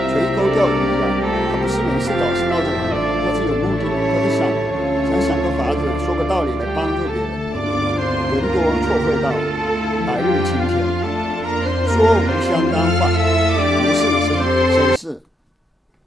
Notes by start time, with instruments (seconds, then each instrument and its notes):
Already playing: double bass section C2, harp C3 C4 G4 A#4, viola section C3 G3, violin section A#3 G4, cello section C4, bassoon C4, french horn section E4, clarinet G4, trumpet E5, oboe A#5
0.00 flute section C5, violin section E5
0.39 french horn section D4, cello section A4, flute section A#4, violin section D5, trumpet D5
0.80 cello section G4
1.20 french horn section A3, flute section F4, violin section A4, trumpet A4
1.62 french horn section A#3, flute section G4, violin section A#4, trumpet A#4
1.89 harp F2
1.93 harp C4
1.98 harp F4
2.02 french horn section F4, harp A4
2.07 double bass section F1, viola section F3, violin section A3 A4 F5, clarinet F4, flute section C5, trumpet F5, oboe A5
2.50 french horn section E4, flute section C5, trumpet E5, violin section E5
2.74 harp A2
2.79 harp A3
2.83 harp F4
2.88 french horn section D4, cello section F4, harp A4, trumpet D5
2.92 double bass section A1, viola section D3, bassoon A3, flute section A4, violin section D5
3.35 cello section D4
3.60 harp A2
3.65 harp A3
3.69 harp G4
3.74 french horn section C#4, clarinet G4, harp A4
3.78 viola section E3 G3, cello section E4, flute section A4, trumpet C#5, violin section C#5
4.52 harp D3
4.57 harp A3
4.61 harp F4
4.66 harp A4
4.71 double bass section D2, viola section F3, french horn section C#4, cello section F4, clarinet F4, flute section A4, violin section C#5, trumpet C#5
5.66 french horn section D4, flute section A4, violin section D5, trumpet D5
6.60 french horn section G3, violin section G4 G5, oboe G4, flute section G4, clarinet G4
7.08 french horn section A3, violin section A4 A5, oboe A4, flute section A4, clarinet A4
7.36 harp D3
7.40 harp A3
7.45 harp F4
7.49 harp D5
7.54 double bass section D2, french horn section D4, viola section D4 F4, violin section D5 D6, oboe D5, flute section D5, clarinet D5, tam-tam
7.98 french horn section C4, violin section C5 C6, oboe C5, clarinet C5, flute section C5
8.43 french horn section A#3, viola section D4 F4, cello section F4, violin section A#4 A#5, oboe A#4, clarinet A#4, flute section A#4
8.87 cello section G4, viola section G4
9.29 french horn section A3, viola section F4, violin section A4 A5, cello section A4, clarinet A4, flute section A4, oboe A4
9.74 viola section E4
9.99 harp F3
10.03 harp A3
10.08 harp F4
10.12 violin section G4, harp D5
10.17 double bass section F2, french horn section G3, viola section D4 F4, cello section F4, clarinet G4, oboe G4, flute section G4, violin section G5
10.60 french horn section F3, oboe F4, violin section F4 F5, clarinet F4, flute section F4
11.01 french horn section A3, viola section D4 F4, cello section D4, violin section A4 A5, oboe A4, clarinet A4, flute section A4
11.44 french horn section A#3, violin section A#4 A#5, clarinet A#4, oboe A#4, flute section A#4
11.65 french horn section C4, violin section C5 C6, clarinet C5, oboe C5, flute section C5
11.86 french horn section A#3, viola section D4 G4, cello section F4, violin section A#4 A#5, clarinet A#4, flute section A#4, oboe A#4
12.28 french horn section C4, violin section C5 C6, oboe C5, clarinet C5, flute section C5
12.54 harp F3
12.58 harp A3
12.63 harp F4
12.68 viola section A3 F4, harp C5, violin section F5 F6
12.72 french horn section F4, cello section A4, flute section F5, oboe F5, clarinet F5
13.15 french horn section E4, flute section E5, violin section E5 E6, clarinet E5, oboe E5
13.56 viola section A3 F4, french horn section D4, cello section G4, violin section D5 D6, flute section D5, oboe D5, clarinet D5
13.98 cello section F4
14.38 french horn section C4, viola section C4 G4, cello section A4, clarinet C5, flute section C5, oboe C5, violin section C5 C6